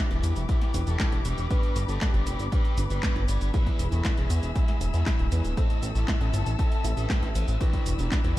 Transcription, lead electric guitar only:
0, 0, Header, 1, 2, 480
1, 0, Start_track
1, 0, Tempo, 508475
1, 1421, Time_signature, 4, 2, 24, 8
1, 7915, End_track
2, 0, Start_track
2, 0, Title_t, "Lead electric guitar"
2, 0, Program_c, 0, 29
2, 100, Note_on_c, 0, 55, 76
2, 103, Note_on_c, 0, 64, 78
2, 384, Note_off_c, 0, 55, 0
2, 384, Note_off_c, 0, 64, 0
2, 458, Note_on_c, 0, 64, 80
2, 463, Note_on_c, 0, 67, 82
2, 744, Note_off_c, 0, 64, 0
2, 744, Note_off_c, 0, 67, 0
2, 820, Note_on_c, 0, 64, 78
2, 824, Note_on_c, 0, 69, 83
2, 1104, Note_off_c, 0, 64, 0
2, 1104, Note_off_c, 0, 69, 0
2, 1180, Note_on_c, 0, 67, 78
2, 1184, Note_on_c, 0, 71, 88
2, 1370, Note_off_c, 0, 67, 0
2, 1370, Note_off_c, 0, 71, 0
2, 1418, Note_on_c, 0, 67, 81
2, 1423, Note_on_c, 0, 71, 89
2, 1704, Note_off_c, 0, 67, 0
2, 1705, Note_off_c, 0, 71, 0
2, 1780, Note_on_c, 0, 65, 74
2, 1784, Note_on_c, 0, 69, 87
2, 1970, Note_off_c, 0, 65, 0
2, 1970, Note_off_c, 0, 69, 0
2, 2021, Note_on_c, 0, 67, 88
2, 2023, Note_on_c, 0, 59, 67
2, 2305, Note_off_c, 0, 59, 0
2, 2305, Note_off_c, 0, 67, 0
2, 2379, Note_on_c, 0, 67, 76
2, 2382, Note_on_c, 0, 71, 83
2, 2664, Note_off_c, 0, 67, 0
2, 2664, Note_off_c, 0, 71, 0
2, 2740, Note_on_c, 0, 67, 83
2, 2743, Note_on_c, 0, 71, 86
2, 3024, Note_off_c, 0, 71, 0
2, 3025, Note_off_c, 0, 67, 0
2, 3100, Note_on_c, 0, 71, 76
2, 3104, Note_on_c, 0, 74, 84
2, 3290, Note_off_c, 0, 71, 0
2, 3290, Note_off_c, 0, 74, 0
2, 3340, Note_on_c, 0, 68, 78
2, 3344, Note_on_c, 0, 71, 83
2, 3624, Note_off_c, 0, 68, 0
2, 3625, Note_off_c, 0, 71, 0
2, 3700, Note_on_c, 0, 64, 76
2, 3704, Note_on_c, 0, 69, 78
2, 3890, Note_off_c, 0, 64, 0
2, 3890, Note_off_c, 0, 69, 0
2, 3940, Note_on_c, 0, 64, 86
2, 3944, Note_on_c, 0, 68, 81
2, 4224, Note_off_c, 0, 64, 0
2, 4224, Note_off_c, 0, 68, 0
2, 4299, Note_on_c, 0, 56, 79
2, 4304, Note_on_c, 0, 64, 76
2, 4584, Note_off_c, 0, 56, 0
2, 4584, Note_off_c, 0, 64, 0
2, 4661, Note_on_c, 0, 56, 77
2, 4664, Note_on_c, 0, 64, 79
2, 4945, Note_off_c, 0, 56, 0
2, 4945, Note_off_c, 0, 64, 0
2, 5019, Note_on_c, 0, 56, 73
2, 5025, Note_on_c, 0, 64, 70
2, 5210, Note_off_c, 0, 56, 0
2, 5210, Note_off_c, 0, 64, 0
2, 5259, Note_on_c, 0, 60, 77
2, 5264, Note_on_c, 0, 69, 89
2, 5545, Note_off_c, 0, 60, 0
2, 5545, Note_off_c, 0, 69, 0
2, 5619, Note_on_c, 0, 64, 88
2, 5623, Note_on_c, 0, 67, 81
2, 5810, Note_off_c, 0, 64, 0
2, 5810, Note_off_c, 0, 67, 0
2, 5859, Note_on_c, 0, 60, 85
2, 5863, Note_on_c, 0, 64, 86
2, 6144, Note_off_c, 0, 60, 0
2, 6144, Note_off_c, 0, 64, 0
2, 6219, Note_on_c, 0, 60, 82
2, 6223, Note_on_c, 0, 69, 80
2, 6504, Note_off_c, 0, 60, 0
2, 6504, Note_off_c, 0, 69, 0
2, 6581, Note_on_c, 0, 67, 81
2, 6586, Note_on_c, 0, 71, 82
2, 6865, Note_off_c, 0, 67, 0
2, 6866, Note_off_c, 0, 71, 0
2, 6941, Note_on_c, 0, 69, 82
2, 6944, Note_on_c, 0, 72, 79
2, 7130, Note_off_c, 0, 69, 0
2, 7130, Note_off_c, 0, 72, 0
2, 7180, Note_on_c, 0, 64, 77
2, 7183, Note_on_c, 0, 67, 82
2, 7464, Note_off_c, 0, 64, 0
2, 7465, Note_off_c, 0, 67, 0
2, 7539, Note_on_c, 0, 62, 85
2, 7545, Note_on_c, 0, 65, 77
2, 7730, Note_off_c, 0, 62, 0
2, 7730, Note_off_c, 0, 65, 0
2, 7781, Note_on_c, 0, 64, 97
2, 7784, Note_on_c, 0, 55, 80
2, 7915, Note_off_c, 0, 55, 0
2, 7915, Note_off_c, 0, 64, 0
2, 7915, End_track
0, 0, End_of_file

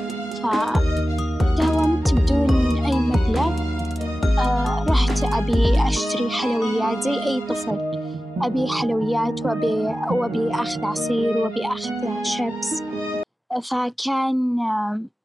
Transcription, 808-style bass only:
0, 0, Header, 1, 2, 480
1, 0, Start_track
1, 0, Key_signature, -6, "minor"
1, 0, Tempo, 434783
1, 827, Time_signature, 4, 2, 24, 8
1, 14609, End_track
2, 0, Start_track
2, 0, Title_t, "808-style bass"
2, 0, Program_c, 0, 38
2, 827, Note_on_c, 0, 39, 114
2, 1518, Note_off_c, 0, 39, 0
2, 1547, Note_on_c, 0, 39, 111
2, 2238, Note_off_c, 0, 39, 0
2, 2267, Note_on_c, 0, 39, 107
2, 2389, Note_off_c, 0, 39, 0
2, 2394, Note_on_c, 0, 39, 100
2, 2733, Note_off_c, 0, 39, 0
2, 2747, Note_on_c, 0, 39, 109
2, 3438, Note_off_c, 0, 39, 0
2, 3467, Note_on_c, 0, 39, 113
2, 4622, Note_off_c, 0, 39, 0
2, 4667, Note_on_c, 0, 32, 114
2, 5358, Note_off_c, 0, 32, 0
2, 5387, Note_on_c, 0, 32, 109
2, 6078, Note_off_c, 0, 32, 0
2, 6107, Note_on_c, 0, 32, 110
2, 6229, Note_off_c, 0, 32, 0
2, 6234, Note_on_c, 0, 32, 103
2, 6573, Note_off_c, 0, 32, 0
2, 14609, End_track
0, 0, End_of_file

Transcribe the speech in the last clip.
فداومت بدون أي مبلغ رحت أبي أشتري حلويات زي أي طفل، أبي حلويات وأبي وأبي آخذ عصير وأبي آخذ شيبس، فكان